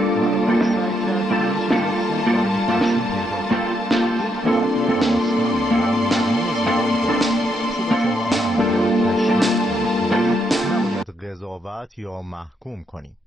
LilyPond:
<<
  \new Staff \with { instrumentName = "Clean electric guitar" } { \time 4/4 \key g \minor \tempo 4 = 109 <bes f' g' a'>16 r8 <bes f' g' a'>8 r4 <bes f' g' a'>16 r8 <bes f' g' a'>8 r8 | <bes f' g' a'>16 r8 <bes f' g' a'>8 r4 <bes f' g' a'>16 r8 <bes f' g' a'>8 r8 | <bes c' d' a'>16 r8 <bes c' d' a'>8 r4 <bes c' d' a'>16 r8 <bes c' d' a'>8 r8 | <bes c' d' a'>16 r8 <bes c' d' a'>8 r4 <bes c' d' a'>16 r8 <bes c' d' a'>8 <bes f' g' a'>8~ |
<bes f' g' a'>16 r8 <bes f' g' a'>8 r4 <bes f' g' a'>16 r8 <bes f' g' a'>8 r8 | }
  \new Staff \with { instrumentName = "String section" } { \time 4/4 \key g \minor <g bes f' a''>1~ | <g bes f' a''>1 | <bes a' d'' c'''>1~ | <bes a' d'' c'''>2.~ <bes a' d'' c'''>8 <g bes f' a''>8~ |
<g bes f' a''>1 | }
  \new Staff \with { instrumentName = "Tine electric piano" } { \time 4/4 \key g \minor <g bes d' f' a'>1~ | <g bes d' f' a'>2.~ <g bes d' f' a'>8 r8 | <bes c' d' f' a'>1~ | <bes c' d' f' a'>2.~ <bes c' d' f' a'>8 <g bes d' f' a'>8~ |
<g bes d' f' a'>1 | }
  \new DrumStaff \with { instrumentName = "Drums" } \drummode { \time 4/4 r4 sn4 r4 sn4 | r4 sn4 r4 sn4 | r4 sn4 r4 sn4 | r4 sn4 r4 sn4 |
r4 sn4 r4 sn4 | }
>>